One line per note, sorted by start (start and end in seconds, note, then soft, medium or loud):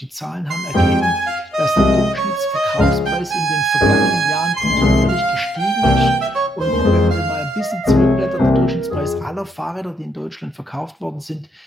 0.50 0.74 C6 medium
0.74 0.96 F2 medium
0.74 0.97 F2 medium
0.74 0.96 F3 medium
0.74 0.97 G#3 soft
0.74 0.97 C4 soft
0.74 0.96 G4 medium
0.74 0.98 G5 medium
0.74 1.00 G5 medium
1.02 1.25 G#5 medium
1.02 1.28 G#5 medium
1.27 1.38 F5 medium
1.27 1.39 F5 medium
1.54 2.12 D#5 medium
1.76 1.98 C2 medium
1.76 1.99 C2 medium
1.76 1.99 C3 medium
1.76 1.98 F3 medium
1.76 1.98 G#3 medium
1.76 1.99 C4 medium
1.76 1.99 G4 medium
2.16 2.51 C#5 medium
2.16 2.56 C#5 medium
2.55 2.78 D#5 medium
2.55 2.80 D#5 medium
2.78 3.00 C#2 medium
2.78 3.00 C#3 medium
2.78 3.00 F3 medium
2.78 3.00 G#3 medium
2.78 2.99 C#4 soft
2.78 3.00 G#4 medium
2.78 2.91 F5 medium
3.06 3.17 G5 medium
3.31 4.52 G#5 medium
3.81 4.01 G#1 medium
3.81 4.02 G#2 medium
3.81 4.01 F3 medium
3.81 4.01 G#3 medium
3.81 4.02 C#4 medium
3.81 4.02 G#4 medium
4.56 4.81 A#1 soft
4.56 5.03 C6 medium
4.63 4.69 A1 soft
4.70 4.75 A#1 medium
4.77 4.82 B1 medium
4.81 5.02 C2 medium
4.81 5.02 C3 medium
4.81 5.02 F3 medium
4.81 5.02 G#3 medium
4.81 5.02 C4 medium
4.81 5.03 G#4 medium
5.08 5.54 F5 medium
5.08 5.55 F5 medium
5.58 6.17 G5 medium
5.83 6.04 C2 medium
5.83 6.04 C3 medium
5.83 6.04 E3 medium
5.83 6.04 A#3 medium
5.83 6.04 C4 medium
5.83 6.04 G4 medium
6.21 6.27 E5 medium
6.34 6.46 C#5 medium
6.59 6.83 D#2 soft
6.59 7.07 C5 medium
6.66 6.72 D2 soft
6.72 6.78 D#2 medium
6.79 6.85 E2 medium
6.84 7.05 F2 medium
6.84 7.06 F2 medium
6.84 7.06 F3 medium
6.84 7.06 G#3 soft
6.84 7.06 C4 soft
6.84 7.06 G#4 medium
7.10 7.58 F5 medium
7.60 7.73 D#5 medium
7.71 7.86 F5 medium
7.84 8.09 C2 medium
7.84 8.09 C3 medium
7.84 8.09 F3 medium
7.84 8.09 G#3 medium
7.84 8.09 C4 medium
7.84 8.09 G#4 medium
7.84 7.99 D#5 medium
7.97 8.39 C#5 medium
8.38 8.61 C2 medium
8.38 8.62 C2 medium
8.38 8.62 C3 medium
8.38 8.62 E3 medium
8.38 8.62 A#3 soft
8.38 8.62 C4 medium
8.38 8.62 G4 medium
8.38 8.51 C5 medium
8.52 8.88 A#4 medium
8.90 9.13 F2 soft
8.90 9.13 C4 soft
8.90 9.13 F4 soft
8.90 9.15 G#4 medium
8.90 9.13 G#4 soft